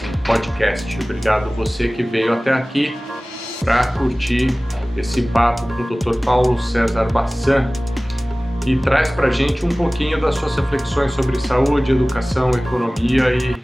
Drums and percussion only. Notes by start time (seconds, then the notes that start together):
0.14 kick
0.36 closed hi-hat
0.48 kick
0.79 closed hi-hat
0.91 closed hi-hat
1.01 snare
1.23 closed hi-hat
1.66 kick, closed hi-hat
3.62 kick, crash
3.83 closed hi-hat
3.95 kick, cross-stick
4.27 closed hi-hat
4.39 closed hi-hat
4.49 snare
4.70 closed hi-hat
4.83 cross-stick
5.14 cross-stick, closed hi-hat
5.36 kick
5.57 closed hi-hat
5.70 cross-stick
6.01 kick, cross-stick, closed hi-hat
6.13 closed hi-hat
6.23 snare
6.35 cross-stick
6.44 closed hi-hat
6.88 cross-stick, closed hi-hat
7.10 kick
7.31 closed hi-hat
7.43 kick, cross-stick
7.75 closed hi-hat
7.87 closed hi-hat
7.97 snare
8.18 closed hi-hat
8.31 cross-stick
8.62 cross-stick, closed hi-hat
8.83 kick
9.05 closed hi-hat
9.17 cross-stick
9.49 kick, cross-stick, closed hi-hat
9.61 closed hi-hat
9.70 snare
9.83 cross-stick
9.92 closed hi-hat
10.36 cross-stick, closed hi-hat
10.57 kick
10.79 closed hi-hat
10.91 kick, cross-stick
11.23 closed hi-hat
11.35 closed hi-hat
11.44 snare
11.66 closed hi-hat
11.78 cross-stick
12.09 cross-stick, closed hi-hat
12.31 kick
12.53 closed hi-hat
12.65 cross-stick
12.96 kick, cross-stick, closed hi-hat
13.09 closed hi-hat
13.18 snare
13.30 cross-stick
13.40 closed hi-hat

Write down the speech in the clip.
em podcast. Obrigado você que veio até aqui para curtir esse papo com o Dr. Paulo César Bassan, que traz para a gente um pouquinho das suas reflexões sobre saúde, educação, economia e